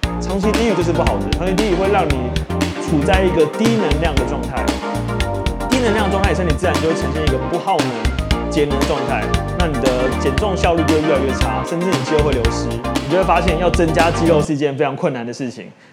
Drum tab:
HH |x-xx-xxxxxxx--xx|x-xx--xxxxxx--xx|x-xx--xxxxxx-xxx|x-xx--xxx-xx--xx|
CP |----x-------x---|----x-------x---|----x-------x---|----x-------x---|
SD |----o-------o---|----o-------o---|----o-------o---|----o-------o---|
BD |o-------o-o-----|o-o-----o-----oo|o-------o-o-----|o-o-----o-----oo|

HH |x-xx--xxxxxx-xxx|x-xx--xxx-xx--xx|x-xx-xxxx-xx--xx|
CP |----x-------x---|----x-------x---|----x-------x---|
SD |----o-------o---|----o-------o---|----o-------o---|
BD |o-------o-o-----|o-o-----o-----oo|o-------o-o-----|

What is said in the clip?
长期低于就是不好的，长期低于会让你处在一个低能量的状态，低能量的状态，身体自然就会呈现一个不耗能。节能的状态，那你的减重效率就会越来越差，甚至你肌肉会流失。你就会发现，要增加肌肉是一件非常困难的事情。